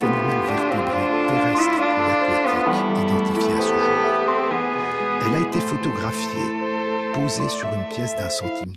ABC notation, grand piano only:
X:1
M:3/4
L:1/16
Q:1/4=65
K:Am
V:1 name="Grand piano"
D,, A,, A, F c A f c' f A c F | E,, E, A, E c A e c' E,, B,, ^G, E | A,, E, A, E c A e c' e A c E |]